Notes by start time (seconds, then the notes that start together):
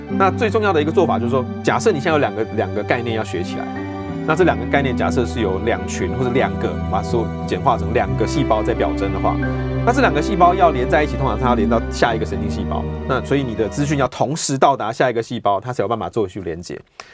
0.09 G2 C4 G4 D5 G5
0.43 G2 A6
0.77 G2 A#3
1.10 G2
1.43 G3 A3
1.76 G2
2.10 G2 G3
2.44 G2
2.77 G2
3.10 G2
3.43 G3 C4
3.76 G2 D4 A#6
4.09 E2 C#4 G4 B4 E5 F#5
4.43 E2
4.76 E2 B3
5.10 E2
5.43 E3 A3
5.77 E2
6.09 E2 G3
6.43 E2
6.76 E2
7.09 E2
7.42 E3
7.76 E2
8.09 C2 C3 C4 E4 G4 D5 G5 C#6
8.43 C3
8.76 C3 D4
9.09 C3
9.42 C4 G6
9.75 C3
10.08 C3 E4
10.42 C3
10.75 C3 D4
11.08 C3
11.42 A#3 C4
11.75 C3 C4 F#6
12.08 D#2 D#3 A#3 F#4 A#4 D#5 F#5 A#5 B5
12.42 D#3
12.76 D#3 A3
13.09 D#3
13.43 G3 D#4 F6
13.76 D#3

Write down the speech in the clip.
那最重要的一个做法就是说，假设你现在有两个两个概念要学起来，那这两个概念假设是有两群或者两个，把它说简化成两个细胞在表征的话，那这两个细胞要连在一起，通常它要连到下一个神经细胞嘛。那所以你的资讯要同时到达下一个细胞，它才有办法做去连接。